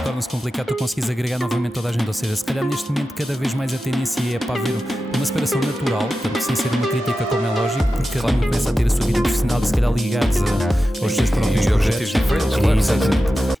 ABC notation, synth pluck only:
X:1
M:4/4
L:1/16
Q:"Swing 16ths" 1/4=124
K:Fm
V:1 name="Synth pluck"
z4 z A z4 z F F z3 | z4 z F F z8 z | z4 z G z6 z G z2 | G2 z2 G2 z2 G2 G2 G2 G2 |
z4 z A z4 z F F z3 | z4 z F F z8 z | z4 z G z4 z B4- B |]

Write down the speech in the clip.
torna-se complicado tu conseguires agregar novamente toda a gente. Ou seja, se calhar neste momento, cada vez mais a tendência é para haver uma separação natural, portanto, sem ser uma crítica, como é lógico, porque cada um começa a ter a sua vida profissional e se calhar ligados a, aos seus próprios e, projetos. objetivos diferentes, claro. exatamente. Sim, sim.